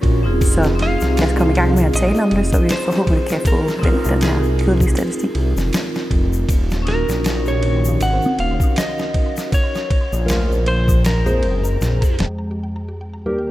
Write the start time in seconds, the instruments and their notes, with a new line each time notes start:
Already playing: vibraphone C#4 F4 F#4 A#4
0.03 detuned saw bass A#1, kick, ride
0.23 detuned saw bass D#1, vibraphone C4 D#4 F4 G#4
0.41 detuned saw bass F1, kick, ride, shaker
0.63 snare, shaker
0.75 vibraphone C4 D#4
0.79 vibraphone F4, electric slide guitar F5, snare, ride
0.83 vibraphone G#4
1.00 detuned saw bass C2, snare, shaker
1.17 snare, ride, shaker
1.39 shaker
1.55 ride
1.77 shaker
1.94 detuned saw bass A#1, electric slide guitar D#5, ride, shaker
2.15 shaker
2.31 detuned saw bass F1, ride
2.53 kick, shaker
2.69 electric slide guitar C5, snare, ride, shaker
2.91 snare, shaker
3.07 kick, ride
3.29 snare, shaker
3.45 electric slide guitar A#4, kick, ride, shaker
3.67 snare, shaker
3.79 vibraphone C4 D#4, kick
3.83 vibraphone F4 A#4, ride
4.05 detuned saw bass C2, shaker
4.21 electric slide guitar G#4, snare, ride, shaker
4.44 shaker
4.59 ride
4.80 kick, shaker
4.97 ride, shaker
5.19 shaker
5.35 detuned saw bass C2, ride
5.56 detuned saw bass F1, snare, shaker
5.73 snare, ride, shaker
5.95 snare, shaker
6.11 detuned saw bass F1, kick, ride
6.33 shaker
6.49 detuned saw bass D#1, kick, ride, shaker
6.70 snare, shaker
6.82 vibraphone C#4 D#4
6.87 vibraphone F#4, electric slide guitar A#4, snare, ride
6.91 vibraphone A#4
7.08 detuned saw bass A#1, snare, shaker
7.24 snare, ride, shaker
7.46 electric slide guitar C#5, shaker
7.63 ride
7.85 shaker
8.01 detuned saw bass G#1, electric slide guitar F#5, ride, shaker
8.22 shaker
8.39 detuned saw bass D#1, electric slide guitar F5, ride
8.60 kick, shaker
8.76 electric slide guitar D#5, snare, ride, shaker
8.98 snare, shaker
9.14 kick, ride
9.37 snare, shaker
9.52 electric slide guitar C#5, kick, ride, shaker
9.75 snare, shaker
9.90 kick, ride
10.12 detuned saw bass A#1, shaker
10.28 snare, ride, shaker
10.52 shaker
10.66 electric slide guitar C5, ride
10.88 kick, shaker
11.05 electric slide guitar A#4, snare, ride, shaker
11.26 shaker
11.43 detuned saw bass F#1, ride
11.64 shaker
11.81 detuned saw bass A#1, snare, shaker
12.02 kick, ride, shaker
12.19 detuned saw bass D#1, snare, ride